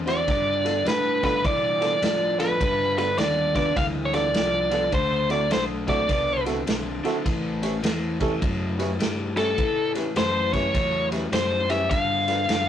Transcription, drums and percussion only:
0.07 snare, ride
0.28 kick, snare, ride
0.66 snare, ride
0.86 snare, ride
1.23 kick, snare, ride
1.45 kick, ride
1.82 snare, ride
2.02 snare, ride
2.40 snare, ride
2.61 kick, ride
2.98 snare, ride
3.18 snare, ride
3.55 kick, snare, ride
3.76 kick, snare, ride
4.13 snare, ride
4.34 snare, ride
4.71 snare, ride
4.92 kick, ride
5.30 snare, ride
5.51 snare, ride
5.88 kick, snare, ride
6.09 kick, snare, ride
6.46 snare, ride
6.67 snare, ride
7.05 snare, ride
7.26 kick, snare, ride
7.63 snare, ride
7.84 snare, ride
8.20 kick, snare, ride
8.42 kick, ride
8.79 snare, ride
9.00 snare, ride
9.37 snare, ride
9.58 kick, ride
9.95 snare, ride
10.16 snare, ride
10.53 kick, snare, ride
10.74 kick, snare, ride
11.12 snare, ride
11.33 snare, ride
11.70 snare, ride
11.91 kick, snare, ride
12.28 snare, ride
12.49 snare, ride

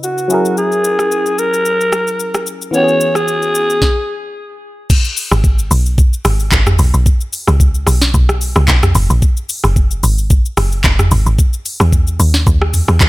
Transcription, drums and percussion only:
0.03 shaker
0.18 shaker
0.30 shaker
0.45 shaker
0.57 shaker
0.72 shaker
0.84 shaker
0.99 cross-stick, shaker
1.12 shaker
1.26 shaker
1.39 shaker
1.54 shaker
1.66 shaker
1.81 shaker
1.92 cross-stick, shaker
2.07 shaker
2.20 shaker
2.34 cross-stick, shaker
2.46 shaker
2.62 shaker
2.74 shaker
2.88 shaker
3.01 shaker
3.15 cross-stick, shaker
3.28 shaker
3.42 shaker
3.55 shaker
3.70 shaker
3.82 kick, snare
4.90 kick, crash, shaker
5.05 shaker
5.17 open hi-hat, shaker
5.32 cross-stick, shaker
5.44 kick, shaker
5.59 shaker
5.71 open hi-hat, shaker
5.86 shaker
5.98 kick, shaker
6.13 shaker
6.25 cross-stick, open hi-hat, shaker
6.40 shaker
6.52 kick, clap, shaker
6.67 cross-stick, mid tom, shaker
6.79 open hi-hat, shaker
6.94 shaker
7.06 kick, shaker
7.21 shaker
7.33 open hi-hat, shaker
7.47 cross-stick, shaker
7.60 kick, shaker
7.75 shaker
7.87 cross-stick, open hi-hat, shaker
8.02 snare, shaker
8.14 kick, shaker
8.29 cross-stick, shaker
8.41 open hi-hat, shaker
8.56 cross-stick, shaker
8.68 kick, clap, shaker
8.83 cross-stick, mid tom, shaker
8.95 open hi-hat, shaker
9.10 shaker
9.22 kick, shaker
9.37 shaker
9.49 open hi-hat, shaker
9.64 cross-stick, shaker
9.76 kick, shaker
9.91 shaker
10.03 open hi-hat, shaker
10.18 shaker
10.30 kick, shaker
10.46 shaker
10.57 cross-stick, open hi-hat, shaker
10.72 shaker
10.84 kick, clap, shaker
10.99 cross-stick, mid tom, shaker
11.11 open hi-hat, shaker
11.26 shaker
11.39 kick, shaker
11.53 shaker
11.66 open hi-hat, shaker
11.80 cross-stick, shaker
11.92 kick, shaker
12.07 shaker
12.20 open hi-hat, shaker
12.34 snare, shaker
12.47 kick, shaker
12.62 cross-stick
12.74 mid tom, open hi-hat, shaker
12.88 cross-stick, shaker
13.01 kick, clap, shaker

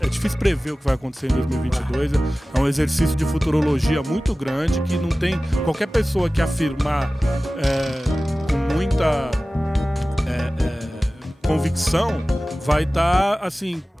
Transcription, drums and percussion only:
0.03 kick, cross-stick, closed hi-hat
0.25 cowbell
0.45 kick, closed hi-hat
0.67 closed hi-hat
0.88 kick, closed hi-hat
1.30 kick, closed hi-hat
1.52 closed hi-hat
1.72 kick, cross-stick, closed hi-hat
1.94 cowbell
2.14 kick, closed hi-hat
2.36 closed hi-hat
2.56 kick, closed hi-hat, cowbell
2.99 kick, closed hi-hat
3.20 closed hi-hat
3.41 kick, cross-stick, closed hi-hat
3.62 cowbell
3.83 kick, closed hi-hat
4.05 closed hi-hat
4.26 kick, closed hi-hat
4.48 cowbell
4.68 kick, closed hi-hat
4.90 closed hi-hat
5.11 kick, cross-stick, closed hi-hat
5.32 cowbell
5.53 kick, closed hi-hat
5.74 cross-stick, closed hi-hat
5.94 kick, closed hi-hat, cowbell
6.37 kick, closed hi-hat
6.58 closed hi-hat
6.80 kick, cross-stick, closed hi-hat
7.01 cowbell
7.22 kick, open hi-hat
7.43 closed hi-hat
7.64 kick, closed hi-hat, vibraslap
8.06 kick, closed hi-hat
8.28 closed hi-hat
8.49 kick, cross-stick, closed hi-hat
8.70 cowbell
8.91 kick, closed hi-hat
9.12 closed hi-hat
9.33 kick, closed hi-hat, cowbell
9.75 kick, closed hi-hat
9.96 closed hi-hat
10.18 kick, cross-stick, closed hi-hat
10.39 cowbell
10.60 kick, closed hi-hat
10.81 closed hi-hat
11.02 kick, closed hi-hat
11.44 kick, closed hi-hat
11.66 closed hi-hat
11.87 kick, cross-stick, closed hi-hat
12.09 cowbell
12.29 kick, closed hi-hat
12.51 closed hi-hat
12.71 kick, closed hi-hat, cowbell
13.13 kick, closed hi-hat

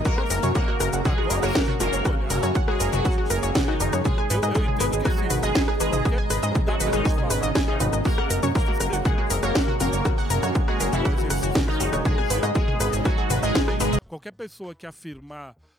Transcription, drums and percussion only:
0.05 kick, shaker
0.18 cross-stick
0.30 open hi-hat, shaker
0.43 mid tom, shaker
0.55 kick, cross-stick, shaker
0.80 cross-stick, open hi-hat, shaker
0.93 shaker
1.05 kick, mid tom, shaker
1.18 cross-stick
1.30 open hi-hat, shaker
1.43 cross-stick, shaker
1.55 kick, snare, shaker
1.68 mid tom
1.80 cross-stick, open hi-hat, shaker
1.93 shaker
2.05 kick, cross-stick, shaker
2.30 open hi-hat, mid tom, shaker
2.43 cross-stick, shaker
2.55 kick, shaker
2.68 cross-stick
2.80 open hi-hat, shaker
2.93 mid tom, shaker
3.05 kick, cross-stick, shaker
3.30 cross-stick, open hi-hat, shaker
3.43 shaker
3.55 kick, snare, mid tom, shaker
3.68 cross-stick
3.80 open hi-hat, shaker
3.93 cross-stick, shaker
4.05 kick, mid tom, shaker
4.18 cross-stick
4.30 open hi-hat, shaker
4.43 cross-stick, shaker
4.55 kick, shaker
4.68 mid tom
4.80 cross-stick, open hi-hat, shaker
4.93 shaker
5.05 kick, cross-stick, shaker
5.30 open hi-hat, mid tom, shaker
5.43 cross-stick, shaker
5.55 kick, snare, shaker
5.68 cross-stick
5.80 open hi-hat, shaker
5.93 mid tom, shaker
6.05 kick, cross-stick, shaker
6.30 cross-stick, open hi-hat, shaker
6.43 shaker
6.55 kick, mid tom, shaker
6.68 cross-stick
6.80 open hi-hat, shaker
6.93 cross-stick, shaker
7.05 kick, shaker
7.18 mid tom
7.30 cross-stick, open hi-hat, shaker
7.43 shaker
7.55 kick, cross-stick, snare, shaker
7.80 open hi-hat, mid tom, shaker
7.93 cross-stick, shaker
8.05 kick, shaker
8.18 cross-stick
8.30 open hi-hat, shaker
8.43 mid tom, shaker
8.55 kick, cross-stick, shaker
8.80 cross-stick, open hi-hat, shaker
8.93 shaker
9.05 kick, mid tom, shaker
9.18 cross-stick
9.30 open hi-hat, shaker
9.43 cross-stick, shaker
9.55 kick, snare, shaker
9.68 mid tom
9.80 cross-stick, open hi-hat, shaker
9.93 shaker
10.05 kick, cross-stick, shaker
10.30 open hi-hat, mid tom, shaker
10.43 cross-stick, shaker
10.55 kick, shaker
10.68 cross-stick
10.80 open hi-hat, shaker
10.93 mid tom, shaker
11.05 kick, cross-stick, shaker
11.30 cross-stick, open hi-hat, shaker
11.43 shaker
11.55 kick, snare, mid tom, shaker
11.68 cross-stick
11.80 open hi-hat, shaker
11.93 cross-stick, shaker
12.05 kick, mid tom, shaker
12.18 cross-stick
12.30 open hi-hat, shaker
12.43 cross-stick, shaker
12.55 kick, shaker
12.68 mid tom
12.80 cross-stick, open hi-hat, shaker
12.93 shaker
13.05 kick, cross-stick, shaker
13.30 open hi-hat, mid tom, shaker
13.43 cross-stick, shaker
13.55 kick, snare, shaker
13.68 cross-stick
13.80 open hi-hat, shaker
13.93 mid tom, shaker

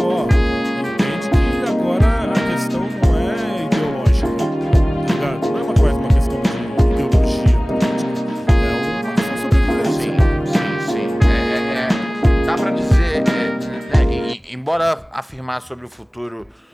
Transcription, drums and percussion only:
0.17 shaker
0.31 kick, closed hi-hat, shaker
0.65 shaker
0.84 shaker
0.98 snare, closed hi-hat, shaker
1.33 kick, shaker
1.52 shaker
1.66 closed hi-hat, shaker
2.00 kick, shaker
2.35 snare, closed hi-hat, shaker
2.69 shaker
2.90 shaker
3.03 kick, closed hi-hat, shaker
3.37 shaker
3.57 shaker
3.71 snare, closed hi-hat, shaker
4.06 kick, shaker
4.25 shaker
4.39 closed hi-hat, shaker
4.73 kick, shaker
5.08 snare, closed hi-hat, shaker
5.42 shaker
5.63 shaker
5.76 kick, closed hi-hat, shaker
6.10 kick, shaker
6.30 shaker
6.44 snare, closed hi-hat, shaker
6.78 kick, shaker
6.98 shaker
7.12 kick, closed hi-hat, shaker
7.46 kick, closed hi-hat, shaker
7.81 snare, closed hi-hat, shaker
8.02 snare
8.15 shaker
8.36 shaker
8.49 kick, closed hi-hat, shaker
8.83 shaker
9.03 shaker
9.17 snare, closed hi-hat, shaker
9.51 kick, shaker
9.71 shaker
9.84 closed hi-hat, shaker
10.19 kick, shaker
10.53 snare, closed hi-hat, shaker
10.88 shaker
11.08 shaker
11.22 kick, closed hi-hat, shaker
11.56 shaker
11.75 shaker
11.90 snare, closed hi-hat, shaker
12.24 kick, shaker
12.44 shaker
12.57 closed hi-hat, shaker
12.91 kick, shaker
13.26 snare, closed hi-hat, shaker
13.60 shaker
13.81 shaker
13.94 kick, closed hi-hat
14.28 shaker

